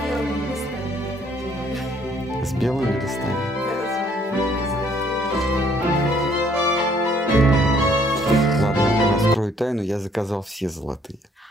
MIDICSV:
0, 0, Header, 1, 12, 480
1, 0, Start_track
1, 0, Key_signature, 0, "major"
1, 0, Tempo, 510204
1, 1177, Time_signature, 3, 2, 24, 8
1, 4069, Tempo, 498339
1, 5989, Tempo, 486618
1, 8973, End_track
2, 0, Start_track
2, 0, Title_t, "Flute"
2, 0, Program_c, 0, 73
2, 2158, Note_on_c, 0, 81, 59
2, 2214, Note_off_c, 0, 81, 0
2, 2401, Note_on_c, 0, 77, 55
2, 2639, Note_off_c, 0, 77, 0
2, 2647, Note_on_c, 0, 79, 63
2, 2704, Note_off_c, 0, 79, 0
2, 2889, Note_on_c, 0, 81, 65
2, 2946, Note_off_c, 0, 81, 0
2, 3131, Note_on_c, 0, 83, 64
2, 3187, Note_off_c, 0, 83, 0
2, 3363, Note_on_c, 0, 84, 77
2, 3599, Note_on_c, 0, 79, 75
2, 3613, Note_off_c, 0, 84, 0
2, 3841, Note_on_c, 0, 81, 70
2, 3855, Note_off_c, 0, 79, 0
2, 4072, Note_on_c, 0, 83, 75
2, 4087, Note_off_c, 0, 81, 0
2, 4306, Note_off_c, 0, 83, 0
2, 4311, Note_on_c, 0, 81, 74
2, 4545, Note_off_c, 0, 81, 0
2, 4554, Note_on_c, 0, 83, 77
2, 5028, Note_on_c, 0, 84, 84
2, 5043, Note_off_c, 0, 83, 0
2, 5264, Note_on_c, 0, 79, 84
2, 5279, Note_off_c, 0, 84, 0
2, 5511, Note_on_c, 0, 81, 89
2, 5526, Note_off_c, 0, 79, 0
2, 5748, Note_off_c, 0, 81, 0
2, 5753, Note_on_c, 0, 83, 91
2, 5989, Note_on_c, 0, 84, 86
2, 6004, Note_off_c, 0, 83, 0
2, 6226, Note_on_c, 0, 86, 97
2, 6241, Note_off_c, 0, 84, 0
2, 6466, Note_off_c, 0, 86, 0
2, 6472, Note_on_c, 0, 81, 87
2, 6706, Note_off_c, 0, 81, 0
2, 6710, Note_on_c, 0, 83, 98
2, 6770, Note_off_c, 0, 83, 0
2, 6949, Note_on_c, 0, 85, 98
2, 7186, Note_on_c, 0, 83, 101
2, 7201, Note_off_c, 0, 85, 0
2, 7427, Note_on_c, 0, 85, 93
2, 7442, Note_off_c, 0, 83, 0
2, 7911, Note_off_c, 0, 85, 0
2, 8396, Note_on_c, 0, 81, 99
2, 8630, Note_on_c, 0, 83, 99
2, 8645, Note_off_c, 0, 81, 0
2, 8866, Note_on_c, 0, 84, 102
2, 8881, Note_off_c, 0, 83, 0
2, 8973, Note_off_c, 0, 84, 0
2, 8973, End_track
3, 0, Start_track
3, 0, Title_t, "Violin section"
3, 0, Program_c, 1, 48
3, 0, Note_on_c, 1, 74, 69
3, 444, Note_off_c, 1, 74, 0
3, 461, Note_on_c, 1, 72, 60
3, 689, Note_off_c, 1, 72, 0
3, 693, Note_on_c, 1, 71, 61
3, 1168, Note_off_c, 1, 71, 0
3, 1177, Note_on_c, 1, 72, 56
3, 2154, Note_off_c, 1, 72, 0
3, 2160, Note_on_c, 1, 81, 65
3, 2235, Note_off_c, 1, 81, 0
3, 2397, Note_on_c, 1, 77, 64
3, 2636, Note_off_c, 1, 77, 0
3, 2639, Note_on_c, 1, 79, 70
3, 2880, Note_off_c, 1, 79, 0
3, 2883, Note_on_c, 1, 81, 78
3, 3111, Note_on_c, 1, 83, 77
3, 3116, Note_off_c, 1, 81, 0
3, 3351, Note_on_c, 1, 84, 90
3, 3353, Note_off_c, 1, 83, 0
3, 3426, Note_off_c, 1, 84, 0
3, 3588, Note_on_c, 1, 79, 86
3, 3824, Note_off_c, 1, 79, 0
3, 3831, Note_on_c, 1, 81, 80
3, 3907, Note_off_c, 1, 81, 0
3, 4064, Note_on_c, 1, 83, 86
3, 4302, Note_off_c, 1, 83, 0
3, 4312, Note_on_c, 1, 81, 91
3, 4550, Note_off_c, 1, 81, 0
3, 4555, Note_on_c, 1, 83, 93
3, 5030, Note_on_c, 1, 84, 94
3, 5032, Note_off_c, 1, 83, 0
3, 5269, Note_on_c, 1, 79, 87
3, 5270, Note_off_c, 1, 84, 0
3, 5346, Note_off_c, 1, 79, 0
3, 5504, Note_on_c, 1, 81, 95
3, 5742, Note_off_c, 1, 81, 0
3, 5752, Note_on_c, 1, 83, 109
3, 5989, Note_off_c, 1, 83, 0
3, 5993, Note_on_c, 1, 84, 112
3, 6072, Note_off_c, 1, 84, 0
3, 6230, Note_on_c, 1, 86, 122
3, 6466, Note_off_c, 1, 86, 0
3, 6470, Note_on_c, 1, 81, 114
3, 6708, Note_on_c, 1, 83, 106
3, 6710, Note_off_c, 1, 81, 0
3, 6787, Note_off_c, 1, 83, 0
3, 6948, Note_on_c, 1, 85, 113
3, 7027, Note_off_c, 1, 85, 0
3, 7192, Note_on_c, 1, 83, 121
3, 7426, Note_off_c, 1, 83, 0
3, 7429, Note_on_c, 1, 85, 117
3, 7912, Note_off_c, 1, 85, 0
3, 8389, Note_on_c, 1, 81, 107
3, 8468, Note_off_c, 1, 81, 0
3, 8625, Note_on_c, 1, 83, 121
3, 8704, Note_off_c, 1, 83, 0
3, 8869, Note_on_c, 1, 84, 116
3, 8973, Note_off_c, 1, 84, 0
3, 8973, End_track
4, 0, Start_track
4, 0, Title_t, "Clarinet"
4, 0, Program_c, 2, 71
4, 2644, Note_on_c, 2, 76, 68
4, 3127, Note_on_c, 2, 79, 75
4, 3141, Note_off_c, 2, 76, 0
4, 3606, Note_on_c, 2, 76, 72
4, 3620, Note_off_c, 2, 79, 0
4, 4055, Note_off_c, 2, 76, 0
4, 4061, Note_on_c, 2, 74, 77
4, 4559, Note_on_c, 2, 79, 79
4, 4573, Note_off_c, 2, 74, 0
4, 5028, Note_on_c, 2, 76, 75
4, 5043, Note_off_c, 2, 79, 0
4, 5504, Note_off_c, 2, 76, 0
4, 5510, Note_on_c, 2, 77, 84
4, 5978, Note_off_c, 2, 77, 0
4, 5992, Note_on_c, 2, 77, 95
4, 6932, Note_off_c, 2, 77, 0
4, 6946, Note_on_c, 2, 76, 96
4, 7437, Note_on_c, 2, 73, 91
4, 7452, Note_off_c, 2, 76, 0
4, 7909, Note_off_c, 2, 73, 0
4, 7915, Note_on_c, 2, 77, 107
4, 8715, Note_off_c, 2, 77, 0
4, 8883, Note_on_c, 2, 76, 93
4, 8973, Note_off_c, 2, 76, 0
4, 8973, End_track
5, 0, Start_track
5, 0, Title_t, "Violin section"
5, 0, Program_c, 3, 48
5, 0, Note_on_c, 3, 76, 51
5, 0, Note_on_c, 3, 81, 58
5, 191, Note_off_c, 3, 81, 0
5, 224, Note_off_c, 3, 76, 0
5, 225, Note_on_c, 3, 78, 54
5, 226, Note_on_c, 3, 74, 54
5, 683, Note_off_c, 3, 74, 0
5, 693, Note_off_c, 3, 78, 0
5, 694, Note_on_c, 3, 74, 53
5, 696, Note_on_c, 3, 79, 51
5, 1168, Note_off_c, 3, 79, 0
5, 1169, Note_off_c, 3, 74, 0
5, 1177, Note_on_c, 3, 76, 50
5, 1179, Note_on_c, 3, 79, 53
5, 2136, Note_off_c, 3, 79, 0
5, 2155, Note_off_c, 3, 76, 0
5, 2157, Note_on_c, 3, 69, 58
5, 2232, Note_off_c, 3, 69, 0
5, 2399, Note_on_c, 3, 65, 51
5, 2474, Note_off_c, 3, 65, 0
5, 2642, Note_on_c, 3, 67, 68
5, 2718, Note_off_c, 3, 67, 0
5, 2880, Note_on_c, 3, 69, 66
5, 3113, Note_on_c, 3, 71, 74
5, 3114, Note_off_c, 3, 69, 0
5, 3349, Note_on_c, 3, 72, 72
5, 3354, Note_off_c, 3, 71, 0
5, 3588, Note_on_c, 3, 67, 72
5, 3591, Note_off_c, 3, 72, 0
5, 3823, Note_on_c, 3, 69, 75
5, 3829, Note_off_c, 3, 67, 0
5, 4063, Note_off_c, 3, 69, 0
5, 4063, Note_on_c, 3, 71, 84
5, 4301, Note_off_c, 3, 71, 0
5, 4303, Note_on_c, 3, 69, 73
5, 4381, Note_off_c, 3, 69, 0
5, 4537, Note_on_c, 3, 71, 86
5, 5013, Note_off_c, 3, 71, 0
5, 5018, Note_on_c, 3, 72, 91
5, 5258, Note_on_c, 3, 67, 82
5, 5264, Note_off_c, 3, 72, 0
5, 5500, Note_on_c, 3, 69, 88
5, 5504, Note_off_c, 3, 67, 0
5, 5738, Note_on_c, 3, 71, 80
5, 5745, Note_off_c, 3, 69, 0
5, 5976, Note_on_c, 3, 72, 96
5, 5977, Note_off_c, 3, 71, 0
5, 6210, Note_on_c, 3, 74, 92
5, 6218, Note_off_c, 3, 72, 0
5, 6449, Note_on_c, 3, 69, 94
5, 6455, Note_off_c, 3, 74, 0
5, 6528, Note_off_c, 3, 69, 0
5, 6694, Note_on_c, 3, 71, 93
5, 6937, Note_off_c, 3, 71, 0
5, 6937, Note_on_c, 3, 73, 103
5, 7016, Note_off_c, 3, 73, 0
5, 7180, Note_on_c, 3, 71, 95
5, 7259, Note_off_c, 3, 71, 0
5, 7426, Note_on_c, 3, 73, 106
5, 7900, Note_off_c, 3, 73, 0
5, 8379, Note_on_c, 3, 69, 108
5, 8605, Note_off_c, 3, 69, 0
5, 8624, Note_on_c, 3, 71, 95
5, 8863, Note_on_c, 3, 72, 106
5, 8865, Note_off_c, 3, 71, 0
5, 8973, Note_off_c, 3, 72, 0
5, 8973, End_track
6, 0, Start_track
6, 0, Title_t, "Oboe"
6, 0, Program_c, 4, 68
6, 2647, Note_on_c, 4, 64, 63
6, 4073, Note_on_c, 4, 67, 65
6, 4088, Note_off_c, 4, 64, 0
6, 5501, Note_off_c, 4, 67, 0
6, 5507, Note_on_c, 4, 69, 81
6, 8349, Note_off_c, 4, 69, 0
6, 8385, Note_on_c, 4, 72, 89
6, 8493, Note_off_c, 4, 72, 0
6, 8624, Note_on_c, 4, 72, 66
6, 8733, Note_off_c, 4, 72, 0
6, 8857, Note_on_c, 4, 72, 73
6, 8968, Note_off_c, 4, 72, 0
6, 8973, End_track
7, 0, Start_track
7, 0, Title_t, "Viola section"
7, 0, Program_c, 5, 48
7, 0, Note_on_c, 5, 69, 58
7, 0, Note_on_c, 5, 72, 59
7, 188, Note_off_c, 5, 72, 0
7, 189, Note_off_c, 5, 69, 0
7, 219, Note_on_c, 5, 69, 54
7, 221, Note_on_c, 5, 72, 52
7, 681, Note_off_c, 5, 69, 0
7, 681, Note_off_c, 5, 72, 0
7, 688, Note_on_c, 5, 74, 53
7, 689, Note_on_c, 5, 67, 55
7, 1162, Note_off_c, 5, 67, 0
7, 1173, Note_on_c, 5, 67, 51
7, 1174, Note_on_c, 5, 72, 50
7, 1176, Note_off_c, 5, 74, 0
7, 1608, Note_off_c, 5, 67, 0
7, 1617, Note_off_c, 5, 72, 0
7, 1666, Note_on_c, 5, 69, 60
7, 1894, Note_off_c, 5, 69, 0
7, 1914, Note_on_c, 5, 67, 50
7, 2148, Note_on_c, 5, 69, 53
7, 2156, Note_off_c, 5, 67, 0
7, 2224, Note_off_c, 5, 69, 0
7, 2392, Note_on_c, 5, 67, 42
7, 2467, Note_off_c, 5, 67, 0
7, 2640, Note_on_c, 5, 64, 62
7, 2641, Note_on_c, 5, 55, 64
7, 2864, Note_off_c, 5, 64, 0
7, 2865, Note_off_c, 5, 55, 0
7, 4064, Note_on_c, 5, 55, 68
7, 4065, Note_on_c, 5, 62, 69
7, 4290, Note_off_c, 5, 55, 0
7, 4290, Note_off_c, 5, 62, 0
7, 5022, Note_on_c, 5, 64, 70
7, 5025, Note_on_c, 5, 55, 72
7, 5249, Note_off_c, 5, 64, 0
7, 5250, Note_off_c, 5, 55, 0
7, 5505, Note_on_c, 5, 53, 79
7, 5505, Note_on_c, 5, 65, 77
7, 5731, Note_off_c, 5, 53, 0
7, 5731, Note_off_c, 5, 65, 0
7, 6940, Note_on_c, 5, 57, 92
7, 6940, Note_on_c, 5, 64, 85
7, 7167, Note_off_c, 5, 57, 0
7, 7167, Note_off_c, 5, 64, 0
7, 7910, Note_on_c, 5, 57, 83
7, 7911, Note_on_c, 5, 65, 94
7, 8134, Note_off_c, 5, 57, 0
7, 8134, Note_off_c, 5, 65, 0
7, 8386, Note_on_c, 5, 65, 87
7, 8388, Note_on_c, 5, 57, 83
7, 8498, Note_off_c, 5, 65, 0
7, 8499, Note_off_c, 5, 57, 0
7, 8506, Note_on_c, 5, 60, 75
7, 8507, Note_on_c, 5, 69, 76
7, 8624, Note_on_c, 5, 65, 74
7, 8626, Note_off_c, 5, 60, 0
7, 8626, Note_on_c, 5, 57, 76
7, 8627, Note_off_c, 5, 69, 0
7, 8746, Note_off_c, 5, 65, 0
7, 8747, Note_off_c, 5, 57, 0
7, 8748, Note_on_c, 5, 69, 76
7, 8750, Note_on_c, 5, 60, 74
7, 8868, Note_off_c, 5, 69, 0
7, 8869, Note_off_c, 5, 60, 0
7, 8869, Note_on_c, 5, 57, 72
7, 8871, Note_on_c, 5, 65, 71
7, 8973, Note_off_c, 5, 57, 0
7, 8973, Note_off_c, 5, 65, 0
7, 8973, End_track
8, 0, Start_track
8, 0, Title_t, "French horn section"
8, 0, Program_c, 6, 60
8, 2636, Note_on_c, 6, 55, 59
8, 2636, Note_on_c, 6, 64, 59
8, 4027, Note_off_c, 6, 64, 0
8, 4070, Note_on_c, 6, 62, 58
8, 5030, Note_off_c, 6, 62, 0
8, 5031, Note_on_c, 6, 64, 64
8, 5468, Note_off_c, 6, 55, 0
8, 5507, Note_on_c, 6, 65, 80
8, 5511, Note_off_c, 6, 64, 0
8, 5511, Note_on_c, 6, 57, 72
8, 6919, Note_off_c, 6, 65, 0
8, 6949, Note_on_c, 6, 64, 85
8, 7912, Note_off_c, 6, 64, 0
8, 7913, Note_on_c, 6, 65, 80
8, 8208, Note_off_c, 6, 57, 0
8, 8240, Note_off_c, 6, 65, 0
8, 8375, Note_on_c, 6, 65, 84
8, 8377, Note_on_c, 6, 60, 86
8, 8826, Note_off_c, 6, 65, 0
8, 8827, Note_off_c, 6, 60, 0
8, 8860, Note_on_c, 6, 60, 86
8, 8864, Note_on_c, 6, 65, 86
8, 8973, Note_off_c, 6, 60, 0
8, 8973, Note_off_c, 6, 65, 0
8, 8973, End_track
9, 0, Start_track
9, 0, Title_t, "Bassoon"
9, 0, Program_c, 7, 70
9, 2642, Note_on_c, 7, 55, 61
9, 5027, Note_on_c, 7, 52, 62
9, 5042, Note_off_c, 7, 55, 0
9, 5510, Note_on_c, 7, 53, 79
9, 5525, Note_off_c, 7, 52, 0
9, 6937, Note_off_c, 7, 53, 0
9, 6942, Note_on_c, 7, 52, 84
9, 7905, Note_on_c, 7, 53, 80
9, 7920, Note_off_c, 7, 52, 0
9, 8384, Note_off_c, 7, 53, 0
9, 8390, Note_on_c, 7, 53, 80
9, 8497, Note_off_c, 7, 53, 0
9, 8627, Note_on_c, 7, 53, 76
9, 8735, Note_off_c, 7, 53, 0
9, 8866, Note_on_c, 7, 53, 70
9, 8973, Note_off_c, 7, 53, 0
9, 8973, End_track
10, 0, Start_track
10, 0, Title_t, "Cello section"
10, 0, Program_c, 8, 48
10, 0, Note_on_c, 8, 62, 82
10, 442, Note_off_c, 8, 62, 0
10, 451, Note_on_c, 8, 60, 72
10, 689, Note_off_c, 8, 60, 0
10, 690, Note_on_c, 8, 59, 70
10, 1172, Note_on_c, 8, 60, 69
10, 1176, Note_off_c, 8, 59, 0
10, 2372, Note_off_c, 8, 60, 0
10, 2641, Note_on_c, 8, 48, 72
10, 3040, Note_off_c, 8, 48, 0
10, 4068, Note_on_c, 8, 47, 81
10, 4468, Note_off_c, 8, 47, 0
10, 5026, Note_on_c, 8, 48, 80
10, 5428, Note_off_c, 8, 48, 0
10, 5506, Note_on_c, 8, 50, 88
10, 5907, Note_off_c, 8, 50, 0
10, 6948, Note_on_c, 8, 49, 105
10, 7348, Note_off_c, 8, 49, 0
10, 7910, Note_on_c, 8, 50, 97
10, 8309, Note_off_c, 8, 50, 0
10, 8383, Note_on_c, 8, 45, 97
10, 8973, Note_off_c, 8, 45, 0
10, 8973, End_track
11, 0, Start_track
11, 0, Title_t, "Timpani"
11, 0, Program_c, 10, 47
11, 1173, Note_on_c, 10, 48, 29
11, 1235, Note_off_c, 10, 48, 0
11, 1247, Note_on_c, 10, 48, 30
11, 1311, Note_off_c, 10, 48, 0
11, 1322, Note_on_c, 10, 48, 30
11, 1381, Note_off_c, 10, 48, 0
11, 1465, Note_on_c, 10, 48, 33
11, 1526, Note_off_c, 10, 48, 0
11, 1538, Note_on_c, 10, 48, 32
11, 1601, Note_off_c, 10, 48, 0
11, 1612, Note_on_c, 10, 48, 34
11, 1675, Note_off_c, 10, 48, 0
11, 1686, Note_on_c, 10, 48, 38
11, 1747, Note_off_c, 10, 48, 0
11, 1759, Note_on_c, 10, 48, 38
11, 1823, Note_off_c, 10, 48, 0
11, 1834, Note_on_c, 10, 48, 40
11, 1895, Note_off_c, 10, 48, 0
11, 1906, Note_on_c, 10, 48, 48
11, 1971, Note_off_c, 10, 48, 0
11, 1982, Note_on_c, 10, 48, 51
11, 2040, Note_off_c, 10, 48, 0
11, 2051, Note_on_c, 10, 48, 52
11, 2116, Note_off_c, 10, 48, 0
11, 2128, Note_on_c, 10, 48, 56
11, 2191, Note_off_c, 10, 48, 0
11, 2202, Note_on_c, 10, 48, 63
11, 2263, Note_off_c, 10, 48, 0
11, 2274, Note_on_c, 10, 48, 58
11, 2333, Note_off_c, 10, 48, 0
11, 2345, Note_on_c, 10, 48, 60
11, 2410, Note_off_c, 10, 48, 0
11, 2421, Note_on_c, 10, 48, 69
11, 2485, Note_off_c, 10, 48, 0
11, 2496, Note_on_c, 10, 48, 79
11, 2559, Note_off_c, 10, 48, 0
11, 2570, Note_on_c, 10, 48, 76
11, 2637, Note_off_c, 10, 48, 0
11, 8973, End_track
12, 0, Start_track
12, 0, Title_t, "Double bass section"
12, 0, Program_c, 11, 48
12, 0, Note_on_c, 11, 38, 57
12, 656, Note_off_c, 11, 38, 0
12, 692, Note_on_c, 11, 31, 56
12, 1178, Note_off_c, 11, 31, 0
12, 1181, Note_on_c, 11, 36, 51
12, 2425, Note_off_c, 11, 36, 0
12, 2642, Note_on_c, 11, 36, 62
12, 3040, Note_off_c, 11, 36, 0
12, 4069, Note_on_c, 11, 35, 71
12, 4468, Note_off_c, 11, 35, 0
12, 5029, Note_on_c, 11, 36, 82
12, 5429, Note_off_c, 11, 36, 0
12, 5508, Note_on_c, 11, 38, 81
12, 5908, Note_off_c, 11, 38, 0
12, 6951, Note_on_c, 11, 37, 97
12, 7350, Note_off_c, 11, 37, 0
12, 7911, Note_on_c, 11, 38, 97
12, 8310, Note_off_c, 11, 38, 0
12, 8389, Note_on_c, 11, 33, 94
12, 8973, Note_off_c, 11, 33, 0
12, 8973, End_track
0, 0, End_of_file